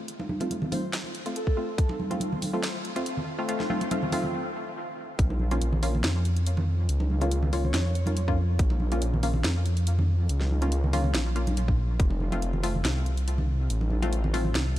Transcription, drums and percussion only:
0.08 closed hi-hat
0.20 muted conga
0.29 high conga
0.40 closed hi-hat, muted conga
0.51 closed hi-hat, high conga
0.62 low conga
0.72 open hi-hat, high conga
0.93 snare, closed hi-hat
1.04 muted conga
1.15 closed hi-hat
1.26 closed hi-hat
1.36 closed hi-hat
1.47 kick
1.78 kick, closed hi-hat
1.89 muted conga
2.00 high conga
2.11 closed hi-hat, muted conga
2.20 closed hi-hat, high conga
2.32 low conga
2.42 open hi-hat, high conga
2.63 snare, closed hi-hat
2.85 closed hi-hat
2.96 closed hi-hat
3.06 closed hi-hat
3.17 low conga
3.49 closed hi-hat
3.60 snare, muted conga
3.70 high conga
3.81 closed hi-hat, muted conga
3.91 closed hi-hat, high conga
4.02 low conga
4.12 open hi-hat, high conga
4.23 low conga
5.19 kick, closed hi-hat
5.30 muted conga
5.40 high conga
5.51 closed hi-hat, muted conga
5.61 closed hi-hat
5.73 low conga
5.83 open hi-hat
5.95 low conga
6.04 snare, closed hi-hat
6.25 closed hi-hat
6.36 closed hi-hat
6.46 closed hi-hat
6.57 muted conga, low conga
6.89 closed hi-hat
7.00 muted conga
7.10 high conga
7.21 closed hi-hat, muted conga
7.31 closed hi-hat
7.42 low conga
7.53 open hi-hat, high conga
7.65 low conga
7.74 snare, closed hi-hat
7.85 muted conga
7.95 closed hi-hat
8.06 closed hi-hat, high conga
8.17 closed hi-hat
8.28 kick, muted conga
8.59 kick, closed hi-hat
8.70 muted conga
8.80 high conga
8.92 closed hi-hat, muted conga
9.02 closed hi-hat
9.14 low conga
9.23 open hi-hat
9.34 low conga
9.44 snare, closed hi-hat
9.66 closed hi-hat
9.77 closed hi-hat
9.87 closed hi-hat
9.99 muted conga, low conga
10.29 closed hi-hat
10.41 snare, muted conga
10.51 high conga
10.62 closed hi-hat, muted conga
10.72 closed hi-hat
10.84 low conga
10.93 open hi-hat, high conga
11.04 low conga
11.15 snare, closed hi-hat
11.25 muted conga
11.36 closed hi-hat
11.47 closed hi-hat, high conga
11.57 closed hi-hat
11.68 kick, muted conga
12.00 kick, closed hi-hat
12.10 muted conga
12.20 high conga
12.32 closed hi-hat, muted conga
12.42 closed hi-hat
12.53 low conga
12.63 open hi-hat
12.75 low conga
12.85 snare, closed hi-hat
13.06 closed hi-hat
13.17 closed hi-hat
13.28 closed hi-hat
13.38 muted conga, low conga
13.70 closed hi-hat
13.81 muted conga
13.90 high conga
14.02 closed hi-hat, muted conga
14.13 closed hi-hat
14.24 low conga
14.34 open hi-hat, high conga
14.45 low conga
14.55 snare, closed hi-hat
14.66 muted conga

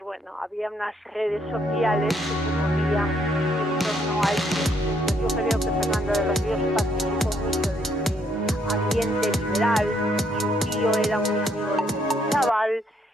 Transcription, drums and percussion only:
2.10 snare
3.81 snare
4.23 snare
4.37 snare
4.52 snare
4.66 kick, closed hi-hat
5.08 kick, closed hi-hat
5.30 closed hi-hat
5.51 kick, closed hi-hat
5.62 closed hi-hat
5.83 closed hi-hat
5.93 kick, closed hi-hat
6.15 closed hi-hat
6.36 kick, closed hi-hat
6.79 kick, closed hi-hat
7.00 closed hi-hat
7.21 kick, closed hi-hat
7.32 closed hi-hat
7.53 closed hi-hat
7.64 kick, closed hi-hat
7.85 closed hi-hat
8.06 kick, closed hi-hat
8.49 kick, closed hi-hat
8.70 closed hi-hat
8.91 kick, closed hi-hat
9.02 closed hi-hat
9.23 closed hi-hat
9.34 kick, closed hi-hat
9.55 closed hi-hat
9.76 kick, closed hi-hat
10.19 kick, closed hi-hat
10.40 closed hi-hat
10.61 kick, closed hi-hat
10.72 closed hi-hat
10.93 closed hi-hat
11.04 kick, closed hi-hat
11.25 closed hi-hat
11.47 kick, closed hi-hat
11.79 low woodblock
11.89 kick, closed hi-hat
12.10 closed hi-hat, low woodblock
12.32 kick, closed hi-hat
12.42 closed hi-hat

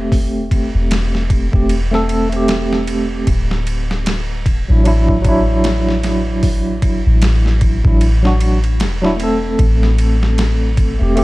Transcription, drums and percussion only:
0.12 kick, open hi-hat
0.51 kick, ride
0.91 snare, ride
1.15 snare
1.30 kick, ride
1.53 kick
1.69 ride
1.94 snare
2.09 ride
2.32 ride
2.48 snare, ride
2.73 snare
2.87 ride
3.27 kick, ride
3.51 snare
3.67 ride
3.91 snare
4.06 snare, ride
4.46 kick, ride
4.85 ride
5.08 kick
5.24 kick, ride
5.64 snare, ride
5.89 snare
6.03 snare, ride
6.43 kick, open hi-hat
6.82 kick, ride
7.22 snare, ride
7.46 snare
7.61 kick, ride
7.85 kick
8.01 ride
8.25 snare
8.41 ride
8.64 ride
8.80 snare, ride
9.04 snare
9.20 ride
9.59 kick, ride
9.83 snare
9.98 ride
10.23 snare
10.38 snare, ride
10.77 kick, ride
11.17 ride

